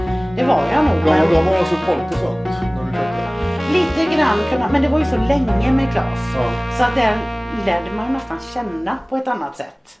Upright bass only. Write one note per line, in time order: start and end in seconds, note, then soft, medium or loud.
0.07 0.81 A#1 medium
0.86 1.31 F2 loud
1.34 2.08 D#2 medium
2.14 2.58 A#1 loud
2.62 3.36 A#1 medium
3.42 3.86 F2 loud
3.89 4.63 D#2 medium
4.69 5.13 D#2 loud
5.16 5.45 A#1 medium
5.48 9.01 A#1 loud